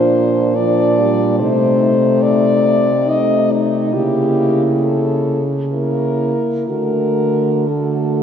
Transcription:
0, 0, Header, 1, 5, 480
1, 0, Start_track
1, 0, Tempo, 834492
1, 808, Time_signature, 3, 2, 24, 8
1, 1288, Tempo, 862069
1, 2728, Tempo, 906344
1, 3208, Tempo, 974026
1, 4436, End_track
2, 0, Start_track
2, 0, Title_t, "French horn"
2, 0, Program_c, 0, 60
2, 0, Note_on_c, 0, 72, 80
2, 319, Note_on_c, 0, 74, 79
2, 328, Note_off_c, 0, 72, 0
2, 798, Note_off_c, 0, 74, 0
2, 801, Note_on_c, 0, 72, 76
2, 1278, Note_on_c, 0, 74, 86
2, 1286, Note_off_c, 0, 72, 0
2, 1767, Note_on_c, 0, 75, 90
2, 1776, Note_off_c, 0, 74, 0
2, 2001, Note_on_c, 0, 63, 71
2, 2009, Note_off_c, 0, 75, 0
2, 2234, Note_on_c, 0, 67, 79
2, 2243, Note_off_c, 0, 63, 0
2, 2628, Note_off_c, 0, 67, 0
2, 2723, Note_on_c, 0, 69, 68
2, 3043, Note_off_c, 0, 69, 0
2, 3204, Note_on_c, 0, 70, 71
2, 3659, Note_off_c, 0, 70, 0
2, 3675, Note_on_c, 0, 70, 65
2, 4168, Note_on_c, 0, 69, 50
2, 4175, Note_off_c, 0, 70, 0
2, 4436, Note_off_c, 0, 69, 0
2, 4436, End_track
3, 0, Start_track
3, 0, Title_t, "French horn"
3, 0, Program_c, 1, 60
3, 0, Note_on_c, 1, 62, 57
3, 303, Note_off_c, 1, 62, 0
3, 328, Note_on_c, 1, 62, 62
3, 809, Note_on_c, 1, 63, 56
3, 818, Note_off_c, 1, 62, 0
3, 1753, Note_off_c, 1, 63, 0
3, 1756, Note_on_c, 1, 63, 58
3, 2227, Note_off_c, 1, 63, 0
3, 2232, Note_on_c, 1, 64, 53
3, 3032, Note_off_c, 1, 64, 0
3, 3204, Note_on_c, 1, 64, 46
3, 3680, Note_on_c, 1, 66, 37
3, 3687, Note_off_c, 1, 64, 0
3, 4162, Note_off_c, 1, 66, 0
3, 4165, Note_on_c, 1, 66, 39
3, 4436, Note_off_c, 1, 66, 0
3, 4436, End_track
4, 0, Start_track
4, 0, Title_t, "French horn"
4, 0, Program_c, 2, 60
4, 0, Note_on_c, 2, 53, 61
4, 303, Note_off_c, 2, 53, 0
4, 333, Note_on_c, 2, 53, 55
4, 571, Note_on_c, 2, 55, 54
4, 579, Note_off_c, 2, 53, 0
4, 808, Note_on_c, 2, 57, 67
4, 816, Note_off_c, 2, 55, 0
4, 1672, Note_off_c, 2, 57, 0
4, 1767, Note_on_c, 2, 57, 52
4, 2233, Note_off_c, 2, 57, 0
4, 2241, Note_on_c, 2, 58, 55
4, 3036, Note_off_c, 2, 58, 0
4, 3206, Note_on_c, 2, 58, 49
4, 3680, Note_on_c, 2, 57, 38
4, 3687, Note_off_c, 2, 58, 0
4, 4164, Note_off_c, 2, 57, 0
4, 4167, Note_on_c, 2, 57, 41
4, 4436, Note_off_c, 2, 57, 0
4, 4436, End_track
5, 0, Start_track
5, 0, Title_t, "French horn"
5, 0, Program_c, 3, 60
5, 0, Note_on_c, 3, 46, 59
5, 808, Note_on_c, 3, 48, 59
5, 816, Note_off_c, 3, 46, 0
5, 2238, Note_off_c, 3, 48, 0
5, 2242, Note_on_c, 3, 49, 60
5, 3505, Note_off_c, 3, 49, 0
5, 3678, Note_on_c, 3, 50, 48
5, 4436, Note_off_c, 3, 50, 0
5, 4436, End_track
0, 0, End_of_file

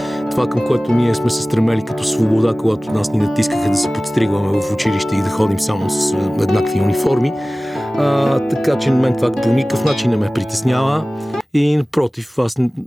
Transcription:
0, 0, Header, 1, 2, 480
1, 0, Start_track
1, 0, Key_signature, 2, "major"
1, 0, Tempo, 650759
1, 2834, Time_signature, 12, 3, 24, 8
1, 8415, End_track
2, 0, Start_track
2, 0, Title_t, "Steel-string acoustic guitar"
2, 0, Program_c, 0, 25
2, 0, Note_on_c, 0, 38, 70
2, 0, Note_on_c, 0, 50, 49
2, 0, Note_on_c, 0, 54, 51
2, 0, Note_on_c, 0, 57, 46
2, 0, Note_on_c, 0, 69, 76
2, 193, Note_off_c, 0, 54, 0
2, 196, Note_on_c, 0, 54, 44
2, 416, Note_off_c, 0, 69, 0
2, 419, Note_on_c, 0, 72, 81
2, 652, Note_off_c, 0, 72, 0
2, 655, Note_on_c, 0, 69, 92
2, 665, Note_off_c, 0, 38, 0
2, 668, Note_on_c, 0, 38, 65
2, 1152, Note_off_c, 0, 57, 0
2, 1155, Note_on_c, 0, 57, 46
2, 1387, Note_off_c, 0, 38, 0
2, 1390, Note_on_c, 0, 38, 79
2, 1395, Note_off_c, 0, 57, 0
2, 1398, Note_on_c, 0, 57, 46
2, 1628, Note_off_c, 0, 54, 0
2, 1636, Note_on_c, 0, 54, 47
2, 2105, Note_off_c, 0, 69, 0
2, 2109, Note_off_c, 0, 38, 0
2, 2118, Note_on_c, 0, 38, 71
2, 2360, Note_on_c, 0, 62, 67
2, 2592, Note_off_c, 0, 57, 0
2, 2595, Note_on_c, 0, 65, 89
2, 2814, Note_off_c, 0, 38, 0
2, 2823, Note_on_c, 0, 38, 68
2, 2829, Note_off_c, 0, 62, 0
2, 2832, Note_on_c, 0, 69, 79
2, 2834, Note_off_c, 0, 65, 0
2, 3070, Note_off_c, 0, 54, 0
2, 3079, Note_on_c, 0, 54, 41
2, 3313, Note_off_c, 0, 69, 0
2, 3344, Note_on_c, 0, 72, 72
2, 3531, Note_off_c, 0, 38, 0
2, 3540, Note_on_c, 0, 38, 63
2, 3569, Note_off_c, 0, 72, 0
2, 3577, Note_on_c, 0, 69, 96
2, 3787, Note_on_c, 0, 57, 44
2, 4267, Note_off_c, 0, 38, 0
2, 4280, Note_off_c, 0, 57, 0
2, 4282, Note_on_c, 0, 38, 68
2, 4283, Note_on_c, 0, 57, 48
2, 4515, Note_off_c, 0, 54, 0
2, 4524, Note_on_c, 0, 54, 45
2, 4758, Note_off_c, 0, 57, 0
2, 4784, Note_on_c, 0, 66, 105
2, 4994, Note_off_c, 0, 38, 0
2, 4999, Note_off_c, 0, 54, 0
2, 5003, Note_on_c, 0, 38, 62
2, 5006, Note_off_c, 0, 69, 0
2, 5009, Note_on_c, 0, 54, 39
2, 5240, Note_on_c, 0, 62, 45
2, 5477, Note_off_c, 0, 62, 0
2, 5487, Note_on_c, 0, 62, 43
2, 5717, Note_on_c, 0, 45, 70
2, 5719, Note_off_c, 0, 38, 0
2, 5719, Note_off_c, 0, 54, 0
2, 5721, Note_off_c, 0, 50, 0
2, 5721, Note_off_c, 0, 62, 0
2, 5722, Note_on_c, 0, 57, 47
2, 5725, Note_on_c, 0, 67, 44
2, 5849, Note_off_c, 0, 66, 0
2, 5858, Note_on_c, 0, 64, 73
2, 6078, Note_off_c, 0, 57, 0
2, 6090, Note_on_c, 0, 59, 81
2, 6299, Note_off_c, 0, 64, 0
2, 6308, Note_on_c, 0, 64, 84
2, 6431, Note_off_c, 0, 45, 0
2, 6440, Note_on_c, 0, 45, 58
2, 6536, Note_off_c, 0, 59, 0
2, 6545, Note_on_c, 0, 59, 85
2, 6906, Note_off_c, 0, 64, 0
2, 6909, Note_on_c, 0, 61, 88
2, 7149, Note_off_c, 0, 59, 0
2, 7151, Note_off_c, 0, 45, 0
2, 7156, Note_on_c, 0, 54, 47
2, 7159, Note_on_c, 0, 45, 71
2, 7276, Note_off_c, 0, 54, 0
2, 7276, Note_on_c, 0, 57, 41
2, 7387, Note_off_c, 0, 57, 0
2, 7396, Note_on_c, 0, 57, 46
2, 7635, Note_off_c, 0, 57, 0
2, 7648, Note_on_c, 0, 57, 47
2, 7869, Note_off_c, 0, 45, 0
2, 7871, Note_off_c, 0, 61, 0
2, 7878, Note_on_c, 0, 45, 66
2, 7882, Note_on_c, 0, 61, 45
2, 8119, Note_off_c, 0, 67, 0
2, 8127, Note_on_c, 0, 67, 47
2, 8359, Note_off_c, 0, 67, 0
2, 8362, Note_on_c, 0, 69, 104
2, 8415, Note_off_c, 0, 45, 0
2, 8415, Note_off_c, 0, 57, 0
2, 8415, Note_off_c, 0, 61, 0
2, 8415, Note_off_c, 0, 69, 0
2, 8415, End_track
0, 0, End_of_file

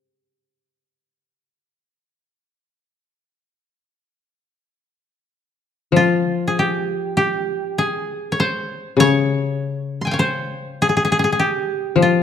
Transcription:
0, 0, Header, 1, 3, 480
1, 0, Start_track
1, 0, Tempo, 1212121
1, 383, Time_signature, 4, 2, 24, 8
1, 1345, Tempo, 1255230
1, 2785, Tempo, 1207243
1, 4796, End_track
2, 0, Start_track
2, 0, Title_t, "Koto"
2, 0, Program_c, 0, 107
2, 0, Note_on_c, 0, 72, 75
2, 1819, Note_off_c, 0, 72, 0
2, 2327, Note_on_c, 0, 65, 76
2, 2522, Note_on_c, 0, 68, 56
2, 2566, Note_on_c, 0, 67, 68
2, 2589, Note_off_c, 0, 68, 0
2, 2786, Note_off_c, 0, 67, 0
2, 2788, Note_on_c, 0, 67, 76
2, 3032, Note_on_c, 0, 68, 71
2, 3056, Note_off_c, 0, 67, 0
2, 3178, Note_off_c, 0, 65, 0
2, 3245, Note_on_c, 0, 73, 67
2, 3276, Note_on_c, 0, 72, 79
2, 3300, Note_off_c, 0, 73, 0
2, 3516, Note_on_c, 0, 73, 95
2, 3540, Note_off_c, 0, 72, 0
2, 3815, Note_off_c, 0, 68, 0
2, 3919, Note_on_c, 0, 84, 35
2, 3933, Note_on_c, 0, 80, 37
2, 3940, Note_on_c, 0, 79, 44
2, 3958, Note_on_c, 0, 77, 43
2, 3965, Note_off_c, 0, 73, 0
2, 3967, Note_on_c, 0, 73, 52
2, 3989, Note_on_c, 0, 72, 86
2, 3991, Note_off_c, 0, 84, 0
2, 4239, Note_on_c, 0, 68, 81
2, 4263, Note_off_c, 0, 79, 0
2, 4266, Note_off_c, 0, 68, 0
2, 4268, Note_on_c, 0, 68, 57
2, 4296, Note_off_c, 0, 68, 0
2, 4298, Note_on_c, 0, 68, 70
2, 4328, Note_off_c, 0, 68, 0
2, 4329, Note_on_c, 0, 68, 64
2, 4356, Note_off_c, 0, 68, 0
2, 4358, Note_on_c, 0, 68, 71
2, 4386, Note_off_c, 0, 68, 0
2, 4387, Note_on_c, 0, 68, 60
2, 4405, Note_off_c, 0, 68, 0
2, 4407, Note_on_c, 0, 68, 60
2, 4438, Note_off_c, 0, 68, 0
2, 4440, Note_on_c, 0, 68, 57
2, 4450, Note_off_c, 0, 80, 0
2, 4468, Note_on_c, 0, 67, 70
2, 4492, Note_off_c, 0, 68, 0
2, 4532, Note_off_c, 0, 77, 0
2, 4626, Note_off_c, 0, 73, 0
2, 4671, Note_off_c, 0, 72, 0
2, 4718, Note_on_c, 0, 65, 63
2, 4796, Note_off_c, 0, 65, 0
2, 4796, Note_off_c, 0, 67, 0
2, 4796, End_track
3, 0, Start_track
3, 0, Title_t, "Koto"
3, 0, Program_c, 1, 107
3, 2310, Note_on_c, 1, 53, 49
3, 3502, Note_on_c, 1, 49, 50
3, 3635, Note_off_c, 1, 53, 0
3, 4691, Note_on_c, 1, 53, 59
3, 4702, Note_off_c, 1, 49, 0
3, 4796, Note_off_c, 1, 53, 0
3, 4796, End_track
0, 0, End_of_file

